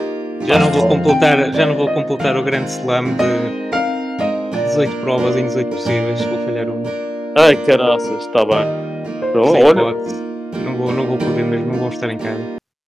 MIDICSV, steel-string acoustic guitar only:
0, 0, Header, 1, 2, 480
1, 0, Start_track
1, 0, Key_signature, -3, "major"
1, 0, Tempo, 665927
1, 391, Time_signature, 4, 2, 24, 8
1, 9070, End_track
2, 0, Start_track
2, 0, Title_t, "Steel-string acoustic guitar"
2, 0, Program_c, 0, 25
2, 0, Note_on_c, 0, 58, 64
2, 0, Note_on_c, 0, 63, 71
2, 0, Note_on_c, 0, 65, 86
2, 0, Note_on_c, 0, 67, 68
2, 282, Note_off_c, 0, 65, 0
2, 290, Note_on_c, 0, 65, 51
2, 291, Note_off_c, 0, 67, 0
2, 292, Note_off_c, 0, 58, 0
2, 296, Note_off_c, 0, 63, 0
2, 300, Note_on_c, 0, 67, 49
2, 304, Note_on_c, 0, 63, 51
2, 378, Note_on_c, 0, 41, 82
2, 382, Note_on_c, 0, 51, 90
2, 383, Note_on_c, 0, 53, 80
2, 384, Note_off_c, 0, 63, 0
2, 385, Note_off_c, 0, 65, 0
2, 386, Note_off_c, 0, 67, 0
2, 387, Note_on_c, 0, 56, 93
2, 389, Note_on_c, 0, 60, 96
2, 393, Note_on_c, 0, 65, 92
2, 759, Note_off_c, 0, 65, 0
2, 768, Note_off_c, 0, 41, 0
2, 768, Note_off_c, 0, 60, 0
2, 768, Note_on_c, 0, 65, 57
2, 769, Note_off_c, 0, 51, 0
2, 770, Note_off_c, 0, 53, 0
2, 772, Note_off_c, 0, 56, 0
2, 776, Note_on_c, 0, 60, 57
2, 780, Note_on_c, 0, 56, 49
2, 788, Note_on_c, 0, 51, 56
2, 1092, Note_off_c, 0, 51, 0
2, 1100, Note_off_c, 0, 56, 0
2, 1101, Note_on_c, 0, 51, 66
2, 1106, Note_off_c, 0, 60, 0
2, 1106, Note_off_c, 0, 65, 0
2, 1108, Note_on_c, 0, 56, 58
2, 1115, Note_on_c, 0, 60, 67
2, 1119, Note_on_c, 0, 65, 70
2, 1577, Note_off_c, 0, 51, 0
2, 1580, Note_on_c, 0, 51, 62
2, 1584, Note_off_c, 0, 56, 0
2, 1587, Note_on_c, 0, 56, 66
2, 1588, Note_off_c, 0, 60, 0
2, 1589, Note_off_c, 0, 65, 0
2, 1591, Note_on_c, 0, 60, 67
2, 1598, Note_on_c, 0, 65, 62
2, 1806, Note_off_c, 0, 51, 0
2, 1812, Note_off_c, 0, 56, 0
2, 1814, Note_on_c, 0, 51, 65
2, 1818, Note_off_c, 0, 60, 0
2, 1821, Note_on_c, 0, 56, 77
2, 1823, Note_off_c, 0, 65, 0
2, 1826, Note_on_c, 0, 60, 72
2, 1831, Note_on_c, 0, 65, 80
2, 2190, Note_off_c, 0, 65, 0
2, 2197, Note_off_c, 0, 60, 0
2, 2199, Note_on_c, 0, 65, 54
2, 2204, Note_off_c, 0, 51, 0
2, 2206, Note_on_c, 0, 60, 54
2, 2207, Note_off_c, 0, 56, 0
2, 2215, Note_on_c, 0, 56, 49
2, 2219, Note_on_c, 0, 51, 47
2, 2290, Note_off_c, 0, 56, 0
2, 2296, Note_off_c, 0, 51, 0
2, 2299, Note_off_c, 0, 60, 0
2, 2299, Note_on_c, 0, 56, 76
2, 2300, Note_off_c, 0, 65, 0
2, 2302, Note_on_c, 0, 63, 85
2, 2308, Note_on_c, 0, 60, 88
2, 2310, Note_on_c, 0, 70, 95
2, 2671, Note_off_c, 0, 70, 0
2, 2680, Note_on_c, 0, 70, 59
2, 2682, Note_off_c, 0, 60, 0
2, 2686, Note_off_c, 0, 56, 0
2, 2687, Note_off_c, 0, 63, 0
2, 2690, Note_on_c, 0, 60, 54
2, 2700, Note_on_c, 0, 63, 44
2, 3014, Note_off_c, 0, 63, 0
2, 3017, Note_on_c, 0, 56, 65
2, 3020, Note_off_c, 0, 70, 0
2, 3022, Note_off_c, 0, 60, 0
2, 3023, Note_on_c, 0, 63, 71
2, 3030, Note_on_c, 0, 60, 66
2, 3033, Note_on_c, 0, 70, 63
2, 3255, Note_on_c, 0, 46, 61
2, 3257, Note_off_c, 0, 56, 0
2, 3258, Note_off_c, 0, 70, 0
2, 3260, Note_off_c, 0, 63, 0
2, 3260, Note_on_c, 0, 58, 64
2, 3263, Note_off_c, 0, 60, 0
2, 3263, Note_on_c, 0, 62, 69
2, 3266, Note_on_c, 0, 65, 66
2, 3267, Note_on_c, 0, 70, 77
2, 3488, Note_off_c, 0, 58, 0
2, 3494, Note_off_c, 0, 62, 0
2, 3497, Note_on_c, 0, 58, 61
2, 3499, Note_off_c, 0, 46, 0
2, 3500, Note_off_c, 0, 65, 0
2, 3502, Note_on_c, 0, 62, 55
2, 3503, Note_off_c, 0, 70, 0
2, 3509, Note_on_c, 0, 65, 64
2, 3512, Note_on_c, 0, 70, 58
2, 3723, Note_off_c, 0, 58, 0
2, 3729, Note_off_c, 0, 62, 0
2, 3732, Note_on_c, 0, 58, 70
2, 3737, Note_off_c, 0, 65, 0
2, 3738, Note_on_c, 0, 62, 66
2, 3742, Note_off_c, 0, 70, 0
2, 3746, Note_on_c, 0, 65, 73
2, 3751, Note_on_c, 0, 70, 75
2, 4109, Note_off_c, 0, 70, 0
2, 4118, Note_off_c, 0, 65, 0
2, 4118, Note_on_c, 0, 70, 64
2, 4122, Note_off_c, 0, 58, 0
2, 4125, Note_off_c, 0, 62, 0
2, 4127, Note_on_c, 0, 65, 46
2, 4133, Note_on_c, 0, 62, 44
2, 4216, Note_off_c, 0, 62, 0
2, 4218, Note_on_c, 0, 46, 73
2, 4219, Note_off_c, 0, 65, 0
2, 4219, Note_off_c, 0, 70, 0
2, 4222, Note_on_c, 0, 58, 73
2, 4225, Note_on_c, 0, 62, 82
2, 4227, Note_on_c, 0, 65, 84
2, 4233, Note_on_c, 0, 70, 96
2, 4449, Note_off_c, 0, 58, 0
2, 4451, Note_off_c, 0, 62, 0
2, 4458, Note_on_c, 0, 58, 62
2, 4459, Note_off_c, 0, 65, 0
2, 4460, Note_on_c, 0, 62, 65
2, 4461, Note_off_c, 0, 46, 0
2, 4463, Note_off_c, 0, 70, 0
2, 4468, Note_on_c, 0, 65, 67
2, 4471, Note_on_c, 0, 70, 73
2, 4931, Note_off_c, 0, 58, 0
2, 4934, Note_off_c, 0, 62, 0
2, 4934, Note_on_c, 0, 58, 64
2, 4943, Note_on_c, 0, 62, 59
2, 4945, Note_off_c, 0, 65, 0
2, 4948, Note_on_c, 0, 65, 64
2, 4950, Note_off_c, 0, 70, 0
2, 4953, Note_on_c, 0, 70, 75
2, 5410, Note_off_c, 0, 58, 0
2, 5410, Note_off_c, 0, 62, 0
2, 5413, Note_on_c, 0, 58, 66
2, 5419, Note_on_c, 0, 62, 62
2, 5424, Note_off_c, 0, 65, 0
2, 5427, Note_off_c, 0, 70, 0
2, 5427, Note_on_c, 0, 65, 62
2, 5430, Note_on_c, 0, 70, 71
2, 5787, Note_off_c, 0, 70, 0
2, 5795, Note_on_c, 0, 70, 50
2, 5800, Note_off_c, 0, 65, 0
2, 5804, Note_off_c, 0, 58, 0
2, 5807, Note_off_c, 0, 62, 0
2, 5809, Note_on_c, 0, 65, 53
2, 5815, Note_on_c, 0, 62, 48
2, 6136, Note_on_c, 0, 51, 68
2, 6136, Note_on_c, 0, 55, 64
2, 6137, Note_off_c, 0, 62, 0
2, 6138, Note_off_c, 0, 65, 0
2, 6139, Note_off_c, 0, 70, 0
2, 6140, Note_on_c, 0, 58, 71
2, 6143, Note_on_c, 0, 63, 68
2, 6147, Note_on_c, 0, 65, 69
2, 6510, Note_off_c, 0, 65, 0
2, 6519, Note_on_c, 0, 65, 45
2, 6520, Note_off_c, 0, 63, 0
2, 6526, Note_off_c, 0, 51, 0
2, 6526, Note_off_c, 0, 55, 0
2, 6528, Note_off_c, 0, 58, 0
2, 6528, Note_on_c, 0, 63, 48
2, 6539, Note_on_c, 0, 58, 41
2, 6855, Note_off_c, 0, 58, 0
2, 6858, Note_on_c, 0, 55, 55
2, 6862, Note_off_c, 0, 65, 0
2, 6863, Note_off_c, 0, 63, 0
2, 6864, Note_on_c, 0, 58, 56
2, 6872, Note_on_c, 0, 63, 57
2, 6876, Note_on_c, 0, 65, 61
2, 7242, Note_off_c, 0, 65, 0
2, 7249, Note_off_c, 0, 55, 0
2, 7250, Note_on_c, 0, 65, 47
2, 7251, Note_off_c, 0, 58, 0
2, 7252, Note_off_c, 0, 63, 0
2, 7260, Note_on_c, 0, 63, 34
2, 7264, Note_on_c, 0, 58, 36
2, 7586, Note_off_c, 0, 58, 0
2, 7586, Note_on_c, 0, 55, 62
2, 7589, Note_off_c, 0, 65, 0
2, 7591, Note_off_c, 0, 63, 0
2, 7594, Note_on_c, 0, 58, 60
2, 7600, Note_on_c, 0, 63, 61
2, 7604, Note_on_c, 0, 65, 69
2, 7820, Note_off_c, 0, 55, 0
2, 7827, Note_off_c, 0, 58, 0
2, 7829, Note_on_c, 0, 55, 60
2, 7833, Note_off_c, 0, 63, 0
2, 7835, Note_on_c, 0, 58, 68
2, 7836, Note_off_c, 0, 65, 0
2, 7842, Note_on_c, 0, 63, 73
2, 7845, Note_on_c, 0, 65, 73
2, 8064, Note_off_c, 0, 55, 0
2, 8067, Note_off_c, 0, 58, 0
2, 8071, Note_off_c, 0, 63, 0
2, 8071, Note_on_c, 0, 51, 75
2, 8073, Note_on_c, 0, 55, 76
2, 8074, Note_off_c, 0, 65, 0
2, 8075, Note_on_c, 0, 58, 70
2, 8080, Note_on_c, 0, 63, 91
2, 8083, Note_on_c, 0, 65, 88
2, 8444, Note_off_c, 0, 65, 0
2, 8453, Note_on_c, 0, 65, 52
2, 8455, Note_off_c, 0, 63, 0
2, 8457, Note_off_c, 0, 51, 0
2, 8458, Note_off_c, 0, 55, 0
2, 8459, Note_off_c, 0, 58, 0
2, 8464, Note_on_c, 0, 63, 54
2, 8473, Note_on_c, 0, 58, 46
2, 8788, Note_on_c, 0, 55, 64
2, 8789, Note_off_c, 0, 58, 0
2, 8792, Note_off_c, 0, 65, 0
2, 8794, Note_off_c, 0, 63, 0
2, 8798, Note_on_c, 0, 58, 61
2, 8803, Note_on_c, 0, 63, 67
2, 8807, Note_on_c, 0, 65, 77
2, 9070, Note_off_c, 0, 55, 0
2, 9070, Note_off_c, 0, 58, 0
2, 9070, Note_off_c, 0, 63, 0
2, 9070, Note_off_c, 0, 65, 0
2, 9070, End_track
0, 0, End_of_file